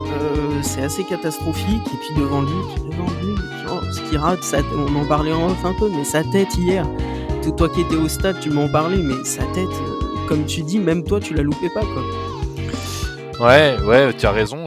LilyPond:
<<
  \new Staff \with { instrumentName = "Lead electric guitar" } { \time 4/4 \key ges \lydian \tempo 4 = 99 bes'8 bes'8 aes'2 bes'8 des''8~ | des''8 r8 d''8 ges''8 fes''4 d''8 des''8 | ces''8 ces''8 bes'2~ bes'8 r8 | r8 des''8 f''4 f''4 ees''8 des''8~ |
des''4 r2 bes'8 des''8~ | des''8 r8 d''8 ges''8 fes''4 des''8 bes'8 | }
  \new Staff \with { instrumentName = "Tine electric piano" } { \time 4/4 \key ges \lydian << { r1 | r1 | r2. aes''16 bes''8. | r1 |
r1 | r1 | } \\ { <des' ees' aes' bes'>2.~ <des' ees' aes' bes'>8 <des fes' g' bes'>8~ | <des fes' g' bes'>2.~ <des fes' g' bes'>8 r8 | <des' ees' ges' bes''>2. <c' ees' ges' bes'>4 | <c ees' f' aes'>2.~ <c ees' f' aes'>8 <des' ees' aes' bes'>8~ |
<des' ees' aes' bes'>2.~ <des' ees' aes' bes'>8 <des fes' g' bes'>8~ | <des fes' g' bes'>2.~ <des fes' g' bes'>8 r8 | } >> }
  \new Staff \with { instrumentName = "Clean electric guitar" } { \time 4/4 \key ges \lydian <bes ees' aes'>16 r8 <bes ees' aes'>16 <bes ees' aes'>16 r8 <bes ees' aes'>16 r8 <bes ees' aes'>16 r8. <bes fes' bes'>16 <bes fes' g'>16 | <bes fes' g'>16 r8 <bes fes' g'>16 <bes fes' g'>16 r8 <bes fes' g'>16 r8 <bes fes' g'>16 r8 <bes fes' g'>16 <bes fes' g'>16 r16 | <bes ees' ges'>16 r8 <bes ees' ges'>16 <bes ees' ges'>16 r8 <bes ees' ges'>16 r8 <bes ees' ges'>16 r8. <bes c' aes'>16 <bes c' ges'>16 | <c' f' aes'>16 r8 <c' f' aes'>16 <c' f' aes'>16 r8 <c' f' aes'>16 r8 <c' f' aes'>16 r8 <c' f' aes'>16 <bes ees' aes'>16 r16 |
<bes ees' aes'>16 r8 <bes ees' aes'>16 <bes ees' aes'>16 r8 <bes ees' aes'>16 r8 <bes ees' aes'>16 r8. <bes fes' bes'>16 <bes fes' g'>16 | <bes fes' g'>16 r8 <bes fes' g'>16 <bes fes' g'>16 r8 <bes fes' g'>16 r8 <bes fes' g'>16 r8 <bes fes' g'>16 <bes fes' g'>16 r16 | }
  \new Staff \with { instrumentName = "Fingered electric bass" } { \clef bass \time 4/4 \key ges \lydian ges,,8 r16 ges,,16 ges,,8 r8. ges,,16 ges,8 r8 ges,,8~ | ges,,8 r16 ges,,16 ges,,8 r8. ges,16 r16 des,16 r8 bes,,8 | ces,8 r16 ces,16 ces,8 r8. ces16 r16 ces,16 aes,,8 c,8 | des,8 r16 des,16 des,8 r8. des16 r16 des,16 r8 ges,,8~ |
ges,,8 r16 ges,,16 ges,,8 r8. ges,16 r16 ges,,16 r8 ges,,8~ | ges,,8 r16 ges,,16 r4 r16 ges,16 r16 des,16 r8 bes,,8 | }
  \new DrumStaff \with { instrumentName = "Drums" } \drummode { \time 4/4 hh16 hh16 <hh bd>16 hh16 sn16 hh16 hho16 hh16 hh16 hh16 hh16 <hh bd>16 sn16 hh16 <hh bd sn>16 hh16 | hh16 hh16 <hh bd>16 hh16 sn16 hh16 <hho bd>16 hh16 hh16 hh16 hh16 <hh bd>16 sn16 hh16 <hh bd>16 hh16 | <hh bd>16 hh16 <hh bd>16 hh16 sn16 <hh sn>16 <hho bd>16 hh16 hh16 hh16 hh16 <hh bd>16 sn16 <hh bd>16 <hh bd>16 hh16 | <hh bd>16 hh16 <hh bd>16 hh16 sn16 hh16 <hho bd>16 hh16 hh16 hh16 hh16 <hh bd>16 sn16 hh16 <hh bd sn>16 hh16 |
hh16 hh16 <hh bd>16 hh16 sn16 <hh sn>16 hho16 hh16 hh16 hh16 hh16 <hh bd>16 sn16 hh16 <hh bd sn>16 hh16 | hh16 hh16 <hh bd>16 hh16 sn16 hh16 <hho bd>16 hh16 hh16 hh16 hh16 <hh bd>16 sn16 hh16 <hh bd sn>16 hh16 | }
>>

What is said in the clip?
Euh, c'est assez catastrophique. Et puis devant le but, devant le but, oh, ce qui rate, ça, on en parlait en off un peu, mais sa tête hier. Tout, toi qui étais au stade, tu m'en parlais, mais sa tête, euh, comme tu dis, même toi, tu la loupais pas, quoi. Ouais, ouais, tu as raison.